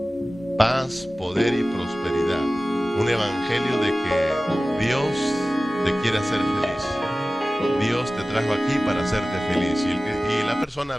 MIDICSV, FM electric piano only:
0, 0, Header, 1, 2, 480
1, 0, Start_track
1, 0, Key_signature, -6, "minor"
1, 0, Tempo, 779221
1, 845, Time_signature, 4, 2, 24, 8
1, 6552, End_track
2, 0, Start_track
2, 0, Title_t, "FM electric piano"
2, 0, Program_c, 0, 5
2, 0, Control_c, 0, 64, 127
2, 0, Note_on_c, 0, 56, 54
2, 0, Note_on_c, 0, 61, 51
2, 0, Note_on_c, 0, 65, 64
2, 0, Note_on_c, 0, 73, 91
2, 339, Note_off_c, 0, 73, 0
2, 836, Note_on_c, 0, 54, 77
2, 844, Note_on_c, 0, 58, 70
2, 850, Note_off_c, 0, 61, 0
2, 850, Note_on_c, 0, 61, 69
2, 854, Control_c, 0, 64, 0
2, 856, Note_off_c, 0, 65, 0
2, 856, Note_on_c, 0, 65, 68
2, 860, Note_off_c, 0, 56, 0
2, 862, Note_on_c, 0, 66, 69
2, 894, Note_off_c, 0, 66, 0
2, 903, Note_on_c, 0, 68, 84
2, 977, Control_c, 0, 64, 127
2, 2266, Note_off_c, 0, 65, 0
2, 2284, Note_off_c, 0, 68, 0
2, 2292, Note_on_c, 0, 68, 65
2, 2294, Note_on_c, 0, 63, 53
2, 2517, Note_off_c, 0, 68, 0
2, 2518, Note_off_c, 0, 63, 0
2, 2530, Note_on_c, 0, 73, 69
2, 2534, Note_on_c, 0, 68, 60
2, 2642, Note_off_c, 0, 73, 0
2, 2644, Note_off_c, 0, 68, 0
2, 2648, Note_on_c, 0, 75, 62
2, 2652, Note_on_c, 0, 70, 57
2, 2736, Note_off_c, 0, 54, 0
2, 2740, Note_off_c, 0, 58, 0
2, 2743, Note_off_c, 0, 61, 0
2, 2753, Note_on_c, 0, 53, 61
2, 2760, Note_on_c, 0, 59, 70
2, 2768, Note_on_c, 0, 61, 72
2, 2773, Control_c, 0, 64, 0
2, 2773, Note_on_c, 0, 63, 70
2, 2781, Note_on_c, 0, 68, 88
2, 2794, Note_on_c, 0, 54, 74
2, 2799, Note_off_c, 0, 53, 0
2, 2867, Control_c, 0, 64, 127
2, 2875, Note_off_c, 0, 75, 0
2, 2877, Note_off_c, 0, 70, 0
2, 4658, Note_off_c, 0, 59, 0
2, 4662, Note_off_c, 0, 61, 0
2, 4664, Note_off_c, 0, 63, 0
2, 4668, Note_off_c, 0, 68, 0
2, 4669, Note_off_c, 0, 54, 0
2, 4677, Note_on_c, 0, 54, 76
2, 4684, Note_on_c, 0, 59, 72
2, 4690, Note_on_c, 0, 61, 73
2, 4692, Control_c, 0, 64, 0
2, 4697, Note_on_c, 0, 63, 74
2, 4703, Note_on_c, 0, 68, 84
2, 4820, Control_c, 0, 64, 127
2, 5857, Note_off_c, 0, 54, 0
2, 5861, Note_off_c, 0, 59, 0
2, 5864, Note_off_c, 0, 61, 0
2, 5867, Note_off_c, 0, 63, 0
2, 5870, Note_off_c, 0, 68, 0
2, 5881, Note_on_c, 0, 54, 59
2, 5884, Note_on_c, 0, 59, 59
2, 5888, Note_on_c, 0, 61, 57
2, 5891, Note_on_c, 0, 63, 56
2, 5895, Note_on_c, 0, 68, 68
2, 6552, Note_off_c, 0, 54, 0
2, 6552, Note_off_c, 0, 59, 0
2, 6552, Note_off_c, 0, 61, 0
2, 6552, Note_off_c, 0, 63, 0
2, 6552, Note_off_c, 0, 68, 0
2, 6552, End_track
0, 0, End_of_file